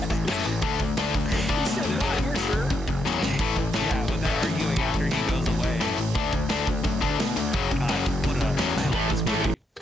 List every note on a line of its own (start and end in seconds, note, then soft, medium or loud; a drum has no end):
0.10 0.24 A1 medium
0.10 0.26 A2 medium
0.10 0.26 E3 medium
0.10 kick medium
0.10 open hi-hat medium
0.28 0.41 F#2 medium
0.28 0.44 A2 medium
0.28 0.44 E3 medium
0.28 0.45 A3 loud
0.28 snare loud
0.28 open hi-hat medium
0.45 0.59 A1 medium
0.45 0.60 A2 medium
0.45 0.61 E3 medium
0.45 open hi-hat medium
0.62 0.89 D2 medium
0.62 0.78 D3 medium
0.62 0.79 A3 loud
0.62 0.79 D4 loud
0.62 kick loud
0.62 open hi-hat medium
0.80 0.95 D3 medium
0.80 0.96 A3 medium
0.80 kick medium
0.80 open hi-hat medium
0.97 1.24 D2 medium
0.97 1.13 D3 medium
0.97 1.14 A3 loud
0.97 1.14 D4 medium
0.97 snare loud
0.97 open hi-hat medium
1.14 1.30 D3 medium
1.14 1.31 A3 medium
1.14 kick medium
1.14 open hi-hat medium
1.32 1.45 F#2 medium
1.32 1.47 D3 medium
1.32 1.48 A3 medium
1.32 kick loud
1.32 open hi-hat medium
1.49 1.62 D2 medium
1.49 1.65 D3 medium
1.49 1.65 A3 medium
1.49 1.66 D4 medium
1.49 kick medium
1.49 open hi-hat medium
1.66 1.80 B2 medium
1.66 1.82 D3 medium
1.66 1.82 A3 medium
1.66 snare loud
1.66 open hi-hat medium
1.83 1.97 E2 medium
1.83 1.99 D3 medium
1.83 2.00 A3 medium
1.83 open hi-hat medium
2.00 2.14 F#1 medium
2.00 2.17 F#2 medium
2.00 2.17 C#3 medium
2.00 2.18 F#3 loud
2.00 kick loud
2.00 open hi-hat medium
2.18 2.32 F#1 medium
2.18 2.33 F#2 medium
2.18 2.34 C#3 medium
2.18 kick medium
2.18 open hi-hat medium
2.35 2.49 F#1 medium
2.35 2.51 F#2 medium
2.35 2.52 C#3 medium
2.35 2.52 F#3 loud
2.35 snare loud
2.35 open hi-hat medium
2.53 2.66 F#1 medium
2.53 2.68 F#2 medium
2.53 2.68 C#3 medium
2.53 kick medium
2.53 open hi-hat medium
2.70 2.84 F#1 medium
2.70 2.86 F#2 medium
2.70 2.86 C#3 medium
2.70 kick loud
2.70 open hi-hat medium
2.88 3.01 F#1 medium
2.88 3.03 F#2 medium
2.88 3.03 C#3 medium
2.88 kick medium
2.88 open hi-hat medium
3.04 3.18 E2 medium
3.04 3.21 F#2 medium
3.04 3.21 C#3 medium
3.04 3.22 F#3 loud
3.04 snare medium
3.21 3.35 G#1 medium
3.21 3.38 F#2 medium
3.21 3.38 C#3 medium
3.21 snare medium
3.39 3.66 A1 medium
3.39 3.56 A2 medium
3.39 3.56 E3 medium
3.39 3.56 A3 medium
3.39 kick loud
3.39 open hi-hat medium
3.39 splash medium
3.56 3.72 A2 medium
3.56 3.72 E3 medium
3.56 kick medium
3.56 open hi-hat soft
3.73 4.01 A1 medium
3.73 3.90 A2 medium
3.73 3.91 E3 medium
3.73 3.91 A3 loud
3.73 snare loud
3.73 open hi-hat medium
3.91 4.07 A2 medium
3.91 4.07 E3 medium
3.91 kick medium
3.91 open hi-hat medium
4.08 4.22 D2 medium
4.08 4.23 A2 medium
4.08 4.24 E3 medium
4.08 kick loud
4.08 open hi-hat medium
4.25 4.39 A1 medium
4.25 4.41 A2 medium
4.25 4.41 E3 medium
4.25 4.42 A3 medium
4.25 kick medium
4.25 open hi-hat medium
4.42 4.56 F#2 medium
4.42 4.58 A2 medium
4.42 4.58 E3 medium
4.42 snare loud
4.42 open hi-hat medium
4.59 4.73 A1 medium
4.59 4.76 A2 medium
4.59 4.76 E3 medium
4.59 open hi-hat medium
4.76 4.91 A1 medium
4.76 4.94 A2 medium
4.76 4.94 E3 medium
4.76 4.95 A3 medium
4.76 kick loud
4.76 open hi-hat medium
4.94 5.08 A1 medium
4.94 5.11 A2 medium
4.94 5.11 E3 medium
4.94 kick medium
4.94 open hi-hat medium
5.11 5.26 A1 medium
5.11 5.28 A2 medium
5.11 5.29 E3 medium
5.11 5.29 A3 medium
5.11 snare loud
5.11 open hi-hat medium
5.29 5.43 A1 medium
5.29 5.45 A2 medium
5.29 5.45 E3 medium
5.29 kick medium
5.29 open hi-hat medium
5.46 5.60 A1 medium
5.46 5.62 A2 medium
5.46 5.63 E3 medium
5.46 kick loud
5.46 open hi-hat medium
5.63 5.77 A1 medium
5.63 5.79 A2 medium
5.63 5.80 E3 medium
5.63 kick medium
5.63 open hi-hat medium
5.80 5.94 F#2 medium
5.80 5.96 A2 medium
5.80 5.97 E3 medium
5.80 5.98 A3 loud
5.80 snare loud
5.80 open hi-hat medium
5.97 6.12 A1 medium
5.97 6.14 A2 medium
5.97 6.14 E3 medium
5.97 open hi-hat medium
6.15 6.43 D2 medium
6.15 6.31 D3 loud
6.15 6.32 A3 medium
6.15 6.32 D4 loud
6.15 kick loud
6.15 open hi-hat medium
6.32 6.48 D3 medium
6.32 6.49 A3 medium
6.32 kick medium
6.32 open hi-hat medium
6.49 6.77 D2 medium
6.49 6.65 D3 medium
6.49 6.66 A3 medium
6.49 6.67 D4 loud
6.49 snare loud
6.49 open hi-hat medium
6.66 6.82 D3 medium
6.66 6.83 A3 medium
6.66 kick medium
6.66 open hi-hat medium
6.83 6.99 F#2 medium
6.83 6.99 D3 medium
6.83 7.00 A3 medium
6.83 kick loud
6.83 open hi-hat medium
7.00 7.16 D2 medium
7.00 7.17 D3 medium
7.00 7.18 A3 medium
7.00 7.19 D4 loud
7.00 kick medium
7.00 open hi-hat medium
7.19 7.33 B2 medium
7.19 7.35 D3 medium
7.19 7.35 A3 medium
7.19 snare loud
7.19 open hi-hat medium
7.36 7.51 D2 medium
7.36 7.52 D3 medium
7.36 7.52 A3 medium
7.36 open hi-hat medium
7.53 7.68 F#1 medium
7.53 7.70 F#2 medium
7.53 7.70 C#3 loud
7.53 7.71 F#3 medium
7.53 kick loud
7.53 open hi-hat medium
7.71 7.85 F#1 medium
7.71 7.87 F#2 medium
7.71 7.87 C#3 medium
7.71 kick medium
7.71 open hi-hat medium
7.88 8.03 F#1 medium
7.88 8.05 F#2 medium
7.88 8.05 C#3 medium
7.88 8.05 F#3 loud
7.88 snare loud
7.88 open hi-hat medium
8.06 8.20 F#1 medium
8.06 8.22 F#2 medium
8.06 8.22 C#3 medium
8.06 kick medium
8.06 open hi-hat medium
8.24 8.37 F#1 medium
8.24 8.39 F#2 medium
8.24 8.39 C#3 medium
8.24 kick loud
8.24 open hi-hat medium
8.40 8.54 F#1 medium
8.40 8.56 F#2 medium
8.40 8.57 C#3 medium
8.40 kick medium
8.40 open hi-hat medium
8.57 8.72 E2 medium
8.57 8.74 F#2 medium
8.57 8.74 C#3 medium
8.57 8.75 F#3 loud
8.57 snare loud
8.57 open hi-hat medium
8.75 8.89 B1 medium
8.75 8.91 F#2 medium
8.75 8.91 C#3 medium
8.75 snare medium
8.92 9.20 A1 medium
8.92 9.08 A2 medium
8.92 9.09 E3 medium
8.92 9.09 A3 medium
8.92 kick loud
8.92 open hi-hat medium
9.09 9.25 A2 medium
9.09 9.26 E3 medium
9.09 kick medium
9.09 open hi-hat medium
9.26 9.54 A1 medium
9.26 9.43 A2 medium
9.26 9.43 E3 loud
9.26 9.44 A3 loud
9.26 snare loud
9.26 open hi-hat medium
9.44 9.54 A2 medium
9.44 9.54 E3 medium
9.44 kick medium
9.44 open hi-hat medium